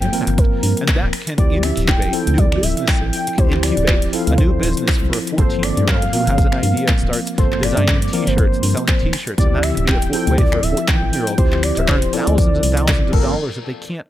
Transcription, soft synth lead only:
Already playing: G5
0.38 A#4
1.38 D5
1.63 E5
1.88 G5
2.13 G5
2.38 D5
2.63 E5
2.88 G5
3.13 G5
3.38 C5
3.63 D5
4.13 F5
4.38 C5
5.38 C5
5.63 D5
5.88 F5
6.13 F5
7.38 C5
7.63 D5
8.27 C5
9.38 D5
9.63 E5
9.88 G5
10.13 G5
10.38 D5
10.63 E5
10.88 G5
11.13 G5
11.38 C5
11.63 D5
11.77 E5
11.88 C5
12.13 D5
13.13 A#4

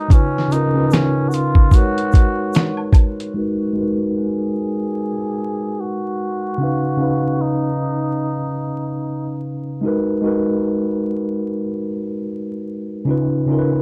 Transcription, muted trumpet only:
Already playing: D#4
0.13 C#4
0.52 D#4
0.93 C#4
1.28 F#4
1.34 F4
1.75 F#4
4.17 G#4
5.80 F#4
7.41 D#4

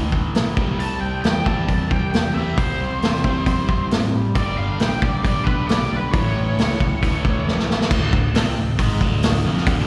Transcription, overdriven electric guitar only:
Already playing: A2 E3 A3
0.57 C3 G3 C4
1.46 C3 G3 C4
2.34 C3 G3 C4
3.24 C3 G3 C4
4.36 G2 D3 G3
5.24 G2 D3 G3
6.13 A2 E3 A3
7.02 A2 E3 A3
7.90 D2 D3
8.13 D2
8.34 C3 C4
8.57 D2
8.79 G#2 G#3
9.01 D2 D3
9.45 F2 F3
9.67 D2 D3

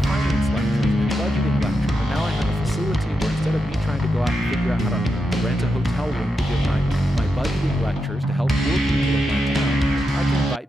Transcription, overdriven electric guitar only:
0.03 C#3 G#3 C#4
0.31 C#3 G#3
0.57 C#3 G#3
0.82 C#3 G#3
1.09 C#3 G#3
1.36 C#3 G#3
1.61 C#3 G#3
1.88 G#2 D#3 G#3
2.14 G#2 D#3 G#3
2.41 G#2 D#3
2.67 G#2 D#3
2.94 G#2 D#3
3.20 G#2 D#3
3.45 G#2 D#3
3.73 G#2 D#3
4.00 G#2 D#3
4.25 A#2 F3 A#3
4.53 A#2 F3
4.79 A#2 F3
5.05 A#2 F3
5.32 A#2 F3
5.59 A#2 F3
5.85 A#2 F3
6.12 A#2 F3
6.38 F#2 C#3 F#3
6.65 F#2 C#3
6.90 F#2 C#3
7.17 F#2 C#3
7.45 F#2 C#3
7.70 F#2 C#3
7.96 F#2 C#3
8.24 F#2 C#3
8.50 C#3 G#3 C#4
8.76 C#3 G#3 C#4
9.02 C#3 G#3 C#4
9.28 C#3 G#3 C#4
9.55 C#3 G#3 C#4
9.82 C#3 G#3 C#4
10.07 C#3 G#3 C#4
10.34 C#3 G#3 C#4

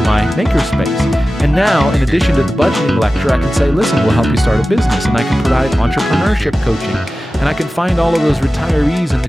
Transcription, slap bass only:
0.05 E2
0.45 B1
0.72 C#2
0.99 C#2
1.13 B1
1.40 B1
1.80 C#2
1.94 G#2
2.07 G2
2.21 F#2
2.61 E2
2.88 F#2
3.16 F#2
3.29 E2
3.56 E2
3.97 F#2
4.10 D#2
4.24 D2
4.37 C#2
4.78 B1
5.05 C#2
5.32 C#2
5.45 E2
5.73 E2
6.13 F#2
6.26 G#2
6.40 G2
6.53 F#1
6.94 F#2
7.34 F#1
7.89 F#1
8.29 F#1
8.42 E1
8.56 F1
8.70 E1
9.10 E2

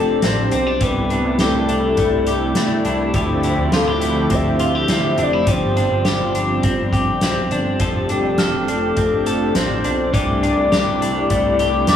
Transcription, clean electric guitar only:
Already playing: F3 C4 D4 A4
0.23 C4
0.52 C4
0.67 D4
0.81 E3 G4
1.11 D4
1.40 G4
1.69 D4
1.99 A3
2.27 G4
2.56 A3
2.85 D4
3.14 F3 G4
3.44 E4
3.73 F4
3.88 G4
4.02 E4
4.31 C4
4.60 F4
4.75 G4
4.89 C4
5.19 D4
5.33 E4
5.47 F3 G4
5.77 D4
6.05 G4
6.35 D4
6.64 C4
6.93 G4
7.23 C4
7.52 D4
7.81 F3 A4
8.10 D4
8.39 A4
8.68 D4
8.98 C4
9.27 A4
9.56 C4
9.85 D4
10.14 E3 G4
10.43 D4
10.72 G4
11.02 D4
11.30 A3
11.60 G4
11.89 A3

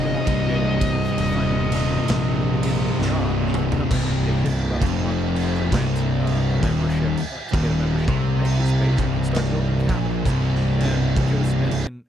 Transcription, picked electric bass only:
Already playing: G1
0.27 C1
1.17 D#1
2.09 A#1
2.99 C1
3.91 C1
4.45 C1
4.82 F1
5.73 C1
6.63 D#1
7.54 D#1
8.08 C2
8.99 C1
9.89 A#1
10.26 C1
11.16 C1
11.71 C1

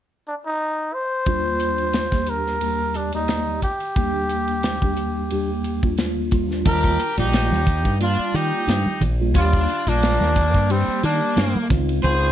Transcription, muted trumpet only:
0.27 D4
0.46 D#4
0.94 C5
2.30 A#4
2.96 D4
3.15 D#4
3.63 G4
6.67 A#4
7.19 G4
8.02 F4
8.36 G4
9.37 F4
9.89 D4
10.71 C4
11.05 D4
12.04 C5

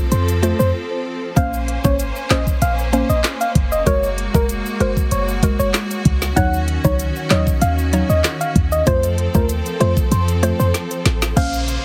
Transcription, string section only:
Already playing: F3 C4 A4
1.36 A#3 C#4 C5
3.87 G#3 F#4
6.37 D#3 C#4
8.87 F3 C4 A4
11.37 C#3 A#3 C5

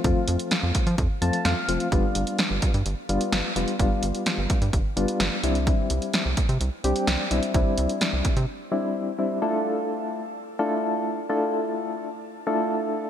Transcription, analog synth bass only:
0.04 F2
0.28 F2
0.63 F2
0.87 F3
0.98 F2
1.22 F2
1.45 F2
1.68 F1
1.92 G1
2.15 G1
2.51 G1
2.74 G2
2.86 G1
3.09 G1
3.33 G1
3.56 F1
3.79 G1
4.03 G1
4.38 G1
4.62 G2
4.73 G1
4.97 G1
5.20 G1
5.43 C2
5.90 C2
6.26 C2
6.49 C3
6.61 C2
6.84 C2
7.08 C2
7.31 B1
7.54 C2
7.78 C2
8.13 C2
8.37 C3

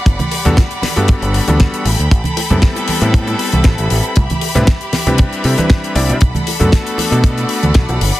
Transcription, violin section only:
Already playing: G3 D5 F#5 B5
1.85 A4 G5
4.17 G4 E5
6.21 A4 D5 F#5
8.01 G3

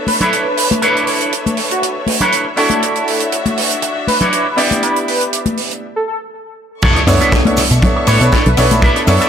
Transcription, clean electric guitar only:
0.20 D4 E4 A4 B4 C#5
0.71 muted clean electric guitar stroke
0.82 D4 E4 A4 B4 C#5
1.82 muted clean electric guitar stroke
1.96 muted clean electric guitar stroke
2.20 D4 E4 A4 B4 C#5
2.57 D4 E4 F#4 C#5
3.82 muted clean electric guitar stroke
3.96 muted clean electric guitar stroke
4.20 D4 E4 F#4 C#5
4.57 E4 G4 D5
6.82 D4 E4 A4 C#5
7.21 D4 E4 A4 E5
7.46 muted clean electric guitar stroke
7.96 muted clean electric guitar stroke
8.08 D4 E4 A4 C#5
8.32 D4 E4 A4 C#5
8.58 muted clean electric guitar stroke
8.82 D4 E4 A4 E5
9.21 D4 E4 A4 E5

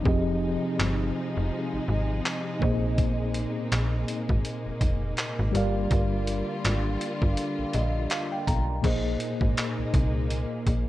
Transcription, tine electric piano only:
0.03 F3 C4 G4
0.07 G#4 D#5
2.59 A#2 A#3 G#4
2.63 C5 D#5
5.52 G3 G4 A#4
5.56 D5 F5
7.74 D#5
8.11 F5
8.32 G5
8.47 A#5
8.81 A#2 A#3 G#4
8.85 C5 D#5

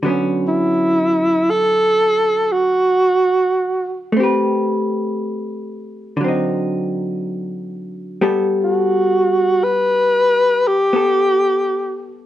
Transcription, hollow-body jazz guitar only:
0.03 D3 F#3 B3
0.08 C#4
4.13 A3
4.17 C4 G4
4.24 B4
6.17 D3 F#3
6.24 C4 D#4
8.21 G3 B3 A4
10.93 B3 A4

